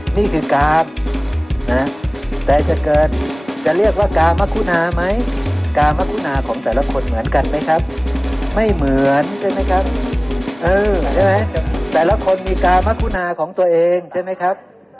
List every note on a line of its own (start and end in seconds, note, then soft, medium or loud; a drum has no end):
0.00 1.47 B3 medium
0.00 4.34 D#4 medium
0.00 7.21 F#4 medium
0.00 1.48 G#4 medium
0.07 kick loud
0.07 ride medium
0.16 kick loud
0.24 0.33 F#1 medium
0.24 0.38 B3 medium
0.24 0.38 F#4 medium
0.24 0.38 G#4 medium
0.24 snare loud
0.24 ride medium
0.34 snare soft
0.42 snare loud
0.42 ride medium
0.52 ride soft
0.61 kick medium
0.61 ride medium
0.69 snare soft
0.79 ride medium
0.87 ride soft
0.97 1.31 G#1 medium
0.97 ride medium
1.06 snare soft
1.14 snare loud
1.14 ride medium
1.24 snare medium
1.33 1.41 D#2 loud
1.33 ride medium
1.50 1.67 D#1 loud
1.50 4.35 A#3 medium
1.50 4.35 C#4 medium
1.50 kick loud
1.50 ride medium
1.59 snare soft
1.68 1.77 C#2 medium
1.68 1.77 C#4 medium
1.68 1.77 D#4 medium
1.68 1.77 F#4 medium
1.68 snare medium
1.68 ride medium
1.77 snare soft
1.87 snare loud
1.87 ride medium
2.04 kick medium
2.04 ride medium
2.14 snare medium
2.23 2.57 D#1 medium
2.23 ride medium
2.32 snare medium
2.41 ride medium
2.50 kick medium
2.58 2.78 D#2 loud
2.58 snare loud
2.58 ride medium
2.67 snare medium
2.76 2.84 A#1 medium
2.76 ride medium
2.94 kick loud
2.94 ride medium
3.03 kick loud
3.12 3.20 C#2 medium
3.12 3.25 C#4 medium
3.12 3.25 D#4 medium
3.12 3.25 F#4 medium
3.12 snare medium
3.12 ride medium
3.16 snare medium
3.16 ride medium
3.21 snare medium
3.21 ride medium
3.25 snare medium
3.25 ride medium
3.29 snare loud
3.29 ride medium
3.40 ride soft
3.48 snare loud
3.48 ride medium
3.56 snare medium
3.66 snare loud
3.66 ride medium
3.75 ride soft
3.84 3.92 A#1 medium
3.84 snare loud
3.84 ride medium
4.02 kick medium
4.02 ride medium
4.11 4.19 G#1 medium
4.11 4.24 C#4 medium
4.11 4.24 D#4 medium
4.11 4.24 F#4 loud
4.11 snare medium
4.20 4.36 D#2 loud
4.20 ride medium
4.28 4.37 C#4 medium
4.28 4.37 D#4 medium
4.28 4.37 F#4 medium
4.38 4.54 F#1 loud
4.38 7.22 G#3 medium
4.38 12.96 B3 medium
4.38 7.22 E4 medium
4.38 kick loud
4.38 ride loud
4.47 snare soft
4.55 4.64 E1 medium
4.55 4.64 B3 medium
4.55 4.64 E4 medium
4.55 4.64 G#4 medium
4.55 snare medium
4.55 ride medium
4.65 snare soft
4.73 snare loud
4.73 ride medium
4.91 kick medium
4.91 ride medium
5.00 snare medium
5.10 5.44 F#1 medium
5.10 ride medium
5.19 snare medium
5.27 snare medium
5.27 ride medium
5.32 snare medium
5.32 ride medium
5.37 snare loud
5.37 ride medium
5.46 5.65 F#2 loud
5.46 snare loud
5.46 ride medium
5.55 snare soft
5.64 5.72 C#2 medium
5.64 ride medium
5.82 kick loud
5.82 ride medium
5.91 kick medium
5.99 6.08 E1 medium
5.99 6.13 B3 medium
5.99 6.13 E4 medium
5.99 6.13 G#4 medium
5.99 snare loud
5.99 ride medium
6.08 snare soft
6.18 snare loud
6.18 ride medium
6.27 ride soft
6.35 kick loud
6.35 ride medium
6.45 snare soft
6.54 ride medium
6.63 ride soft
6.71 7.06 F#1 medium
6.71 ride medium
6.80 snare soft
6.89 snare loud
6.89 ride medium
6.99 snare medium
7.07 7.15 C#2 loud
7.07 ride medium
7.25 7.41 B1 loud
7.25 10.10 A#3 medium
7.25 13.16 D#4 medium
7.25 13.16 F#4 medium
7.25 kick loud
7.25 ride medium
7.35 snare soft
7.43 7.51 F#1 medium
7.43 7.51 B3 medium
7.43 7.51 D#4 medium
7.43 7.51 A#4 medium
7.43 snare medium
7.43 ride medium
7.53 snare soft
7.61 snare loud
7.61 ride medium
7.79 kick loud
7.79 ride medium
7.89 snare medium
7.97 8.32 B1 medium
7.97 ride medium
8.06 snare medium
8.15 snare loud
8.15 ride medium
8.24 snare loud
8.24 ride medium
8.32 8.49 F#1 loud
8.32 snare loud
8.32 ride medium
8.42 snare loud
8.42 ride medium
8.51 8.59 F#1 medium
8.51 ride medium
8.69 kick loud
8.69 ride medium
8.79 kick medium
8.87 8.95 F#1 medium
8.87 ride medium
8.96 snare soft
9.05 snare loud
9.05 ride medium
9.14 ride soft
9.23 snare loud
9.23 ride medium
9.32 snare soft
9.41 ride medium
9.50 snare loud
9.50 ride medium
9.59 9.93 B1 medium
9.59 snare loud
9.59 ride medium
9.68 snare loud
9.68 ride medium
9.77 snare loud
9.77 ride medium
9.85 9.99 B3 medium
9.85 9.99 D#4 medium
9.85 9.99 A#4 loud
9.85 snare loud
9.85 ride medium
9.95 10.03 F#1 loud
9.95 snare medium
9.95 ride medium
10.03 10.12 B3 medium
10.03 10.12 D#4 medium
10.03 10.12 A#4 medium
10.03 snare loud
10.03 ride medium
10.13 10.29 G#1 loud
10.13 12.97 G#3 medium
10.13 kick loud
10.13 closed hi-hat medium
10.13 ride medium
10.21 snare soft
10.30 10.39 F#1 medium
10.30 10.39 B3 medium
10.30 10.39 F#4 medium
10.30 10.39 G#4 loud
10.30 snare medium
10.30 closed hi-hat medium
10.30 ride medium
10.40 snare soft
10.48 snare loud
10.48 closed hi-hat medium
10.48 ride medium
10.58 snare soft
10.67 kick loud
10.67 closed hi-hat medium
10.67 ride medium
10.76 snare medium
10.85 11.19 G#1 medium
10.85 closed hi-hat medium
10.85 ride medium
10.93 snare medium
11.02 snare medium
11.02 closed hi-hat medium
11.02 ride medium
11.07 snare medium
11.07 ride medium
11.11 snare loud
11.11 closed hi-hat soft
11.11 ride medium
11.20 11.40 G#2 loud
11.20 snare loud
11.20 closed hi-hat medium
11.20 ride medium
11.29 snare medium
11.38 11.47 D#2 medium
11.38 closed hi-hat medium
11.38 ride medium
11.56 kick loud
11.56 closed hi-hat medium
11.56 ride medium
11.66 kick loud
11.66 snare medium
11.74 11.83 F#1 medium
11.74 11.88 B3 medium
11.74 11.88 F#4 medium
11.74 11.88 G#4 medium
11.74 snare loud
11.74 closed hi-hat medium
11.74 ride medium
11.83 snare soft
11.92 snare loud
11.92 closed hi-hat medium
11.92 ride medium
12.02 ride soft
12.10 kick loud
12.10 closed hi-hat medium
12.10 ride medium
12.19 snare soft
12.28 closed hi-hat loud
12.28 ride medium
12.37 closed hi-hat soft
12.37 ride soft
12.46 12.81 G#1 medium
12.46 snare loud
12.46 closed hi-hat medium
12.46 ride medium
12.55 snare soft
12.64 snare loud
12.64 closed hi-hat medium
12.64 ride medium
12.74 snare medium
12.82 12.90 D#2 loud
12.82 closed hi-hat medium
12.82 ride medium
13.00 13.16 D#1 loud
13.00 13.16 A#3 medium
13.00 13.16 C#4 medium
13.00 kick loud
13.00 closed hi-hat medium
13.00 ride loud
13.09 snare soft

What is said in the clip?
นี่คือกามนะแต่จะเกิดจะเรียกว่ากามคุณาไหมกามคุณาของแต่ละคนเหมือนกันไหมครับไม่เหมือนใช่ไหมครับมีเออใช่ไหมแต่ละคนมีกามคุณาของตัวเองใช่ไหมครับ